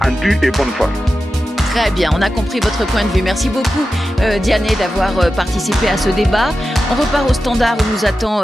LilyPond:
<<
  \new Staff \with { instrumentName = "Electric grand piano" } { \time 4/4 \key ees \minor \tempo 4 = 116 <ces' ees' aes' ees''>4.~ <ces' ees' aes' ees''>16 <ces' ees' aes' ees''>16 r2 | <bes des' f' f''>4.~ <bes des' f' f''>16 <bes des' f' des''>2~ <bes des' f' des''>16 | <bes ees' ges' des''>4.~ <bes ees' ges' des''>16 <bes ees' ges' des''>16 r2 | <bes ees' ges' f''>4.~ <bes ees' ges' f''>16 <bes ees' ges' des''>2~ <bes ees' ges' des''>16 | }
  \new Staff \with { instrumentName = "String section" } { \time 4/4 \key ees \minor << { ees'1 | f'1 | <ees ges'>1~ | <ees ges'>1 | } \\ { <aes ces'>1 | <bes des'>1~ | <bes des'>1~ | <bes des'>1 | } >> }
  \new Staff \with { instrumentName = "Analog synth bass" } { \clef bass \time 4/4 \key ees \minor aes,,8 ees,8 aes,,8 aes,,8 ees,8 ees,8 aes,,8 aes,,8 | bes,,8 bes,,8 bes,,8 bes,,8 bes,,8 bes,,8 f,8 f,8 | ees,,8 bes,,8 ees,,8 ees,,8 bes,,8 bes,,8 ees,,8 ees,,8 | ees,,8 ees,,8 ees,,8 ees,,8 ees,,8 ees,,8 bes,,8 bes,,8 | }
  \new DrumStaff \with { instrumentName = "Drums" } \drummode { \time 4/4 <cymc hh bd>16 hh16 hh16 hh16 <hc hh bd>16 hh16 hh16 hh16 <hh bd>16 hh16 hh16 hh16 <hc hh bd>16 hh16 hh16 hh16 | <hh bd>16 hh16 hh16 hh16 <hc hh bd>16 hh16 <hc hh>16 hh16 <hh bd>16 hh16 hh16 hh16 <hc hh bd>16 hh16 hh16 hh16 | <hh bd>16 hh16 hh16 hh16 <hc hh bd>16 hh16 hh16 hh16 <hh bd>16 hh16 hh16 hh16 <hc hh bd>16 hh16 hh16 hh16 | <hh bd>16 hh16 hh16 hh16 <hc hh bd>16 hh16 <hc hh>16 hh16 <hh bd>16 hh16 hh16 hh16 <hc hh bd>16 hh16 hh16 hh16 | }
>>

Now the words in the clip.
en due et bonne forme. Très bien, on a compris votre point de vue. Merci beaucoup, euh, Diane, d'avoir euh, participé à ce débat. On repart au standard où nous attend